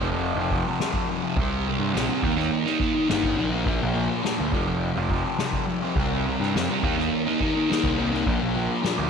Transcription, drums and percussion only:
0.22 ride
0.51 kick, ride
0.79 snare, ride
0.94 kick
1.08 ride
1.37 kick, ride
1.66 ride
1.94 snare, ride
2.22 kick, ride
2.39 snare
2.50 ride
2.66 snare
2.79 kick, ride
3.08 snare, ride
3.23 kick
3.37 ride
3.65 kick, ride
3.94 ride
4.24 snare, ride
4.52 kick, ride
4.80 ride
5.09 kick, ride
5.37 snare, ride
5.53 kick
5.67 ride
5.96 kick, ride
6.26 ride
6.42 snare
6.55 snare, ride
6.83 kick, ride
7.00 snare
7.13 ride
7.40 kick, ride
7.70 snare, ride
7.84 kick
7.98 ride
8.14 snare
8.26 kick, ride
8.56 ride
8.83 snare, ride

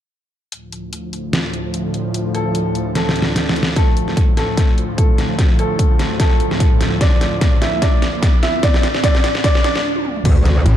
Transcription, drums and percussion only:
0.52 closed hi-hat
0.72 closed hi-hat
0.93 closed hi-hat
1.13 closed hi-hat
1.33 snare, closed hi-hat
1.54 closed hi-hat
1.74 closed hi-hat
1.94 closed hi-hat
2.14 closed hi-hat
2.35 closed hi-hat
2.55 closed hi-hat
2.75 closed hi-hat
2.95 snare, closed hi-hat
3.09 snare
3.16 closed hi-hat
3.22 snare
3.36 snare, closed hi-hat
3.49 snare
3.56 closed hi-hat
3.63 snare
3.76 kick, snare, closed hi-hat
3.97 closed hi-hat
4.08 snare
4.17 kick, closed hi-hat
4.37 snare, closed hi-hat
4.57 kick, snare, closed hi-hat
4.78 closed hi-hat
4.98 kick, closed hi-hat
5.18 snare, closed hi-hat
5.39 kick, snare, closed hi-hat
5.59 closed hi-hat
5.79 kick, closed hi-hat
5.99 snare, closed hi-hat
6.20 kick, snare, closed hi-hat
6.40 closed hi-hat
6.51 snare
6.60 kick, closed hi-hat
6.81 snare, closed hi-hat
7.01 kick, snare, closed hi-hat
7.21 snare, closed hi-hat
7.41 kick, snare, closed hi-hat
7.62 snare, closed hi-hat
7.82 kick, snare, closed hi-hat
8.02 snare, closed hi-hat
8.22 kick, snare, closed hi-hat
8.43 snare, closed hi-hat
8.63 kick, snare, closed hi-hat
8.74 snare
8.83 snare, closed hi-hat
8.95 snare
9.03 kick, snare, closed hi-hat
9.15 snare
9.24 snare, closed hi-hat
9.35 snare
9.44 kick, snare, closed hi-hat
9.55 snare
9.64 snare, closed hi-hat
9.75 snare
9.96 high tom
10.05 mid tom
10.16 mid tom
10.25 kick, closed hi-hat, crash
10.45 snare, closed hi-hat
10.66 closed hi-hat

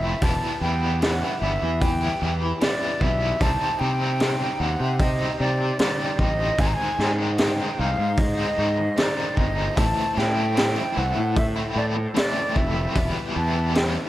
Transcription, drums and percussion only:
0.21 kick, open hi-hat
1.02 snare, open hi-hat
1.81 kick, open hi-hat
2.61 snare, open hi-hat
3.01 kick
3.41 kick, open hi-hat
4.20 snare, open hi-hat
4.99 kick, open hi-hat
5.79 snare, open hi-hat
6.19 kick
6.58 kick, open hi-hat
6.99 snare
7.38 snare, open hi-hat
8.17 kick, open hi-hat
8.97 snare, open hi-hat
9.37 kick
9.77 kick, open hi-hat
10.18 snare
10.57 snare, open hi-hat
11.37 kick, open hi-hat
12.16 snare, open hi-hat
12.56 kick
12.96 kick, open hi-hat
13.75 snare, open hi-hat

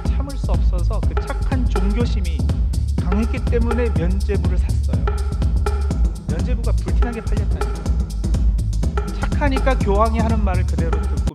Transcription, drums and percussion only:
0.05 kick, shaker
0.30 shaker
0.44 shaker
0.54 kick, shaker
0.78 mid tom, shaker
0.93 shaker
1.03 kick, shaker
1.17 cross-stick
1.27 shaker
1.42 shaker
1.52 kick, shaker
1.66 shaker
1.76 cross-stick, shaker
1.90 shaker
2.00 kick, shaker
2.25 shaker
2.39 shaker
2.49 kick, shaker
2.73 mid tom, shaker
2.88 shaker
2.98 kick, shaker
3.12 cross-stick
3.23 shaker
3.37 shaker
3.47 kick, mid tom, shaker
3.61 shaker
3.71 cross-stick, shaker
3.86 shaker
3.96 kick, shaker
4.10 shaker
4.20 shaker
4.34 shaker
4.45 kick, shaker
4.69 mid tom, shaker
4.83 shaker
4.93 kick, shaker
5.07 cross-stick
5.18 shaker
5.32 shaker
5.42 kick, shaker
5.57 shaker
5.66 cross-stick, shaker
5.81 shaker
5.91 kick, closed hi-hat, shaker
6.04 closed hi-hat, muted conga, high conga
6.16 shaker
6.29 closed hi-hat, muted conga, high conga, low conga, shaker
6.39 kick, closed hi-hat, shaker
6.53 muted conga
6.64 mid tom, shaker
6.78 closed hi-hat, muted conga, shaker
6.88 kick, closed hi-hat, high conga, low conga, shaker
7.02 cross-stick, closed hi-hat
7.13 muted conga, shaker
7.27 closed hi-hat, shaker
7.37 kick, closed hi-hat, mid tom, muted conga, shaker
7.51 high conga, low conga, shaker
7.61 cross-stick, muted conga, shaker
7.74 closed hi-hat, low conga, shaker
7.86 kick, closed hi-hat, shaker
8.00 closed hi-hat, muted conga, high conga
8.10 shaker
8.23 closed hi-hat, muted conga, high conga, low conga, shaker
8.34 kick, closed hi-hat, shaker
8.48 muted conga
8.58 mid tom, shaker
8.73 closed hi-hat, muted conga, shaker
8.82 kick, closed hi-hat, high conga, shaker
8.97 cross-stick, closed hi-hat
9.07 muted conga, high conga, shaker
9.22 closed hi-hat, shaker
9.32 kick, closed hi-hat, muted conga, high conga, shaker
9.47 shaker
9.56 cross-stick, muted conga, high conga, low conga, shaker
9.71 closed hi-hat, shaker
9.81 kick, closed hi-hat, shaker
9.95 closed hi-hat, muted conga, high conga
10.05 shaker
10.18 closed hi-hat, muted conga, high conga, low conga, shaker
10.29 kick, closed hi-hat, shaker
10.44 muted conga
10.54 mid tom, shaker
10.68 closed hi-hat, muted conga, shaker
10.78 kick, closed hi-hat, high conga, low conga, shaker
10.93 cross-stick, closed hi-hat
11.02 muted conga, shaker
11.17 closed hi-hat, shaker

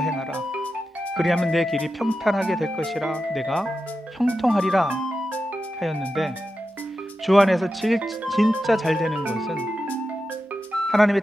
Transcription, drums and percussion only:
0.34 shaker
0.65 shaker
0.96 shaker
1.06 shaker
1.27 shaker
1.37 shaker
1.48 shaker
1.69 shaker
1.79 shaker
2.11 shaker
2.42 shaker
2.84 shaker
2.94 shaker
3.14 shaker
3.56 shaker
3.77 shaker
3.88 shaker
4.29 shaker
4.50 shaker
4.60 shaker
4.70 shaker
4.91 shaker
5.32 shaker
5.63 shaker
5.95 shaker
6.05 shaker
6.26 shaker
6.36 shaker
6.47 shaker
6.68 shaker
6.78 shaker
7.09 shaker
7.40 shaker
7.81 shaker
8.13 shaker
8.44 shaker
8.54 shaker
8.75 shaker
8.85 shaker
8.96 shaker
9.17 shaker
9.27 shaker
9.59 shaker
9.90 shaker
10.31 shaker
10.63 shaker
10.94 shaker

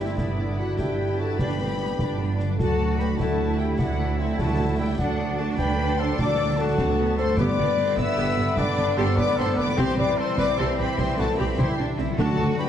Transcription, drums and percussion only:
0.18 concert bass drum, snare
0.79 concert bass drum, snare
1.39 concert bass drum, snare
1.99 concert bass drum, snare
2.39 snare
2.59 concert bass drum, snare
2.99 snare
3.20 concert bass drum, snare
3.79 concert bass drum, snare
4.39 concert bass drum, snare
4.99 concert bass drum, snare
5.59 concert bass drum, snare
6.19 concert bass drum, snare
6.78 concert bass drum, snare
7.17 snare
7.37 concert bass drum, snare, crash
7.77 snare
7.97 concert bass drum, snare
8.57 concert bass drum, snare
9.17 concert bass drum, snare
9.78 concert bass drum, snare
10.38 concert bass drum, snare
10.98 concert bass drum, snare
11.58 concert bass drum, snare
11.98 snare
12.18 concert bass drum, snare
12.59 snare

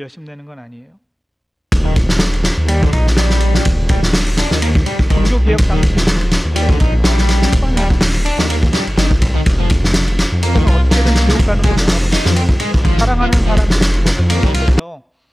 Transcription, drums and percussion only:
1.72 kick, ride
1.96 kick, ride
2.09 snare
2.19 snare, ride
2.33 ride
2.44 snare, ride
2.68 ride
2.83 kick
2.93 kick, ride
3.07 snare
3.17 snare, ride
3.30 snare
3.40 ride
3.54 snare
3.65 kick, ride
3.89 kick, ride
4.03 snare
4.13 snare, open hi-hat
4.26 ride
4.37 snare, ride
4.51 snare
4.62 ride
4.75 kick
4.86 ride
4.99 kick
5.10 kick, ride
5.24 snare
5.58 kick, ride
5.83 kick, ride
5.97 snare
6.07 snare, ride
6.21 ride
6.31 snare, ride
6.56 ride
6.69 kick
6.80 kick, ride
7.04 snare, ride
7.18 snare
7.29 snare, ride
7.42 snare
7.53 kick, ride
7.77 ride
7.90 kick
8.01 snare, open hi-hat
8.14 ride
8.26 ride
8.39 snare
8.50 ride
8.63 kick
8.73 snare, ride
8.87 ride
8.98 snare, ride
9.11 kick
9.22 kick, ride
9.46 kick, ride
9.70 kick, ride
9.84 snare
9.94 snare, ride
10.08 ride
10.19 snare, ride
10.43 ride
10.56 kick
10.67 kick, ride
10.91 snare, ride
11.05 snare
11.15 snare, ride
11.29 snare
11.39 kick, ride
11.63 kick, ride
11.77 snare
11.87 snare, open hi-hat
12.01 ride
12.12 snare, ride
12.25 snare
12.36 ride
12.49 kick
12.60 ride
12.74 kick
12.85 kick, ride
12.98 snare
13.32 kick, ride
13.57 kick, ride
13.70 snare
13.81 snare, ride
13.94 ride
14.06 snare, ride
14.30 ride
14.43 kick
14.54 ride
14.68 kick

